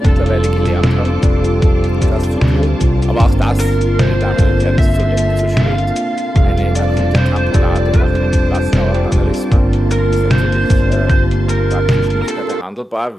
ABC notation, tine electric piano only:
X:1
M:4/4
L:1/16
Q:"Swing 16ths" 1/4=76
K:Gm
V:1 name="Tine electric piano"
[G,CDFA]6 [G,CDFA] z3 [G,CDFG]6 | [B,CDFB]6 [B,CDFA]8- [B,CDFA]2 | [G,CDFA]6 [G,CDFA] z6 [G,CDFG]3 | [B,CDFB]6 [B,CDFG]8- [B,CDFG]2 |]